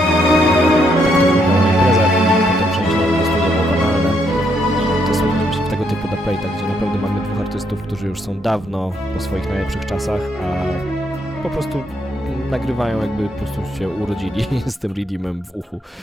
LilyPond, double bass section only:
\new Staff \with { instrumentName = "Double bass section" } { \clef bass \time 6/8 \key cis \minor \tempo 4. = 41 e,4. fis,4. | e,4. fis,,4. | gis,,2. | cis,4. cis,4. |
cis,4. cis,4. | }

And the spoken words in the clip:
E, tak to wyglądało na imprezach i potem przeniesienie do studia było banalne i to słychać właśnie w tego typu dubplate'ach, gdzie naprawdę mamy dwóch artystów, którzy już są dawno po swoich najlepszych czasach, a po prostu nagrywają jakby po prostu się urodzili z tym redeemem w uchu.